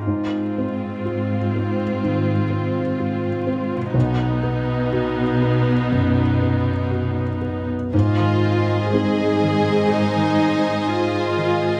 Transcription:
<<
  \new Staff \with { instrumentName = "Violin section" } { \time 4/4 \key aes \lydian \tempo 4 = 61 r1 | r1 | aes''1 | }
  \new Staff \with { instrumentName = "Violin section" } { \time 4/4 \key aes \lydian r1 | r1 | <c'' ees''>1 | }
  \new Staff \with { instrumentName = "Viola section" } { \time 4/4 \key aes \lydian <c' f'>1 | <b dis'>1 | f'4 aes'4 ees'4 f'4 | }
  \new Staff \with { instrumentName = "Felt piano" } { \time 4/4 \key aes \lydian aes,8 c'8 f'8 c'8 ees8 c'8 f'8 c'8 | b,,8 b8 fis'8 b8 fis,8 b8 fis'8 b8 | aes,4 <c' ees' aes'>2. | }
  \new Staff \with { instrumentName = "Harp" } { \time 4/4 \key aes \lydian << { <aes, c' ees' f'>1 | <b, b dis' fis'>1~ | <b, b dis' fis'>1 | } \\ { r1 | r1 | aes,16 ees16 c'16 ees'16 aes'16 ees'16 ees16 c'16 aes,16 ees16 c'16 ees'16 aes'16 ees'16 ees16 c'16 | } >> }
  \new Staff \with { instrumentName = "Cello section" } { \clef bass \time 4/4 \key aes \lydian aes,1 | b,1 | aes,1 | }
>>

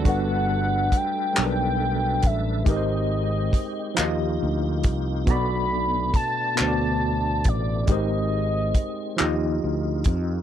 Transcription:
<<
  \new Staff \with { instrumentName = "Soft synth lead" } { \time 6/8 \key b \phrygian \tempo 4. = 46 fis''4 g''4. e''8 | ees''2~ ees''8 r8 | b''4 a''4. d''8 | ees''2 r4 | }
  \new Staff \with { instrumentName = "Tine electric piano" } { \time 6/8 \key b \phrygian <g d' fis' a' b'>4. <fis g d' a' bes' b'>4. | <aes ees' g' bes' b' c''>4. <f ees' f' fis' g' ees''>4. | <b, b fis' a' d''>4. <b, b fis' a' c'' d''>4. | <aes ees' g' bes' c''>4. <f ees' f' g' ees''>4. | }
  \new Staff \with { instrumentName = "Tonewheel organ" } { \time 6/8 \key b \phrygian << { b'2. | g'2. | d'2. | r2. | } \\ { <a d' a'>2. | <aes c'>4. <bes ees' f'>4. | <a b>2. | <aes c'>4. <ees' f'>4. | } >> }
  \new Staff \with { instrumentName = "Fretless electric bass" } { \clef bass \time 6/8 \key b \phrygian g,,4 r8 b,,4 a,,8 | aes,,4 r8 ees,8 d,8 c,8 | b,,4 r8 d,4 a,,8 | aes,,4 r8 ees,8 d,8 f,8 | }
  \new DrumStaff \with { instrumentName = "Drums" } \drummode { \time 6/8 <hh bd>4 <hh bd>8 <hc hh>4 <hh bd>8 | <hh bd>4 <hh bd>8 <hc hh>4 <hh bd>8 | <hh bd>4 <hh bd>8 <hc hh>4 <hh bd>8 | <hh bd>4 <hh bd>8 <hc hh>4 <hh bd>8 | }
>>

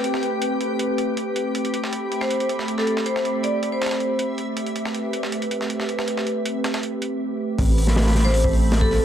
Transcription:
<<
  \new Staff \with { instrumentName = "Synth texture" } { \time 4/4 \key a \minor \tempo 4 = 159 <g' g''>1 | e''1~ | e''1~ | e''1~ |
e''2. r4 | <c'' b''>1 | }
  \new Staff \with { instrumentName = "Vibraphone" } { \time 4/4 \key a \minor r1 | r4. r16 c''8 r4 a'8 r16 | c''8. r16 d''8 r16 c''4. r8. | r1 |
r1 | r4. r16 c''8 r4 a'8 r16 | }
  \new Staff \with { instrumentName = "Ambient pad" } { \time 4/4 \key a \minor <a c' g' b'>1 | <a c' g' b''>1~ | <a c' g' b''>1 | <a c' g' b'>1~ |
<a c' g' b'>1 | <a c' g' b''>2~ <a c' g' b''>8 <a c' g' b''>4. | }
  \new Staff \with { instrumentName = "Sub bass" } { \clef bass \time 4/4 \key a \minor r1 | r1 | r1 | r1 |
r1 | a,,2.~ a,,8 r8 | }
  \new DrumStaff \with { instrumentName = "Drums" } \drummode { \time 4/4 hh16 sn16 hh8 hh8 hh8 hh8 hh8 hh8 hh8 | hh16 hh16 hh16 sn16 hh8 hh16 sn16 hh16 hh16 hh16 sn16 hh16 sn16 hh16 sn16 | hh16 sn16 hh8 hh8 hh8 <hh sn>32 <hh sn>32 <hh sn>16 hh8 hh8 hh8 | hh16 hh16 hh16 sn16 hh8 hh16 sn16 hh16 hh16 hh16 sn16 hh16 sn16 hh16 sn16 |
hh16 sn16 hh8 hh8 <hh sn>16 <hh sn>16 hh8 hh8 r4 | <hho bd>8 hho16 sn16 <hho sn>16 sn16 <hho sn>16 sn16 hho16 bd16 hho8 <hho sn>16 bd16 <hho sn>8 | }
>>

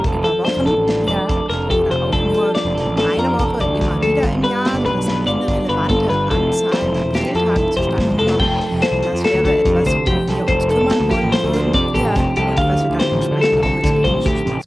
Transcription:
<<
  \new Staff \with { instrumentName = "Clean electric guitar" } { \time 5/4 \key f \major \tempo 4 = 144 r8 a'8 c''8 a'4 d''4 bes'8 a'8 c''8 | a'4 d''4 a'8 bes'4 d''4 a'8 | r8 b'8 d''8 b'4 d''4 b'8 a'8 b'8 | a'4 c''4 g'8 a'4 c''4 a'8 |
g''4 c''4 a'8 a'4 c''8 g'4 | c''8 a'4 g'8 c''4 d''8 g'4 g'8 | f''4 c''4 a'8 a'4 c''8 g'4 | }
  \new Staff \with { instrumentName = "Clean electric guitar" } { \time 5/4 \key f \major << { a'4 d'8 a'8 d'8 a'8 a'8 a'8 g'4 | <f d' a'>4 d'8 a'8 d'8 f'16 g'16 a'8 a'4. | f'4 b8 d'8 b8 f'8 d'8 f'8 f'4 | <f c' e' a'>4 c'8 e'8 c'8 a'8 e'8 g'8 c''4 |
a'8 a'8 a'4. d'4 a'8 c''8 a'8 | a'8 a'8 a'4. d'4 a'8 c''8 a'8 | g'8 e'8 g'4. c'4 f'16 g'4~ g'16 | } \\ { f,8 f2.~ f8 f,8 f8 | f,8 f1 f,8 | g,8 g2.~ g8 g,8 g8 | f,8 f2.~ f8 f,8 f8 |
f,4. f4. c4 f,4 | f,4. f4. c4 f,4 | d4. f4. a,4 d8 c8 | } >> }
  \new Staff \with { instrumentName = "Picked electric bass" } { \clef bass \time 5/4 \key f \major f,,8 r8. f,,16 c,16 a,,8. f,,16 r16 f,,16 r16 f,,4 f,,8 | f,,8 r8. f,,16 f,,16 a,,8 r16 f,8 f,,16 r16 f,,16 d,8 d,8. | g,,8 r8. g,,16 d,16 b,,8. g,,16 r16 g,,16 r16 g,,4 g,,8 | f,,8 r8. f,,16 f,,16 e,,8 r16 f,8 f,,16 r16 f,,16 a,,16 g,,8 f,,8 |
f,,8 r16 f,,16 r16 c,16 r16 f,16 r16 d,8 r16 f,8 d,16 r16 f,,16 r16 c,16 r16 | f,,8. f,,16 r16 d,16 r16 a,,16 r16 d,8. f,16 r16 a,,8 f,,16 r16 c,8 | d,8 r16 d,16 r16 a,,16 r16 d16 r16 c,8 r16 d8 c,16 r16 d,16 r16 a,,16 r16 | }
  \new DrumStaff \with { instrumentName = "Drums" } \drummode { \time 5/4 <hh bd>8 hh8 <hh sn>8 hh8 <hh sn>8 hh8 <hh bd>8 <hh sn>8 <hh bd>8 hh8 | <hh bd>8 hh8 <hh sn>8 <hh sn>8 <hh sn>8 hh8 <hh bd>8 <hh bd>8 <hh bd sn>8 hh8 | <hh bd>8 hh8 <hh sn>8 hh8 <hh sn>8 hh8 <hh bd>8 hh8 <hh bd>8 <hh sn>8 | <hh bd>8 hh8 <hh sn>8 <hh sn>8 <hh sn>8 hh8 <hh bd>8 <hh bd>8 \tuplet 3/2 { <bd sn>8 bd8 sn8 } |
<cymc bd>8 hh8 <hh sn>8 hh8 <hh sn>8 <hh bd>8 <hh bd>8 <hh bd>8 <hh bd>8 <hh sn>8 | <hh bd>8 hh8 <hh sn>8 <hh bd sn>8 <hh sn>8 <hh sn>8 <hh bd>8 <hh bd>8 <hh bd sn>8 hh8 | <hh bd>8 hh8 <hh sn>8 hh8 <hh sn>8 <hh bd sn>8 <hh bd sn>8 <hh bd>8 <hh bd>8 hh8 | }
>>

